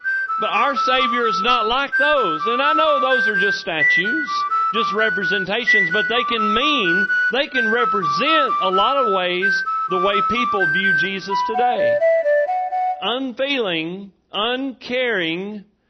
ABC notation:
X:1
M:4/4
L:1/8
Q:1/4=128
K:Edor
V:1 name="Flute"
g' e' d' e' d' e' e' z | g' e' d' e' d' g' g' z | b' f' d' e' d' f' f' z | b' f' d' e' d' f' f' z |
g' e' d' e' d' e' e' z | g' e' d' e' d' g' g' z | b f d e d f f z |]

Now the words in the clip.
But our Savior is not like those. And I know those are just statues, just representations, but they can mean, they can represent a lot of ways the way people view Jesus today. Unfeeling, uncaring,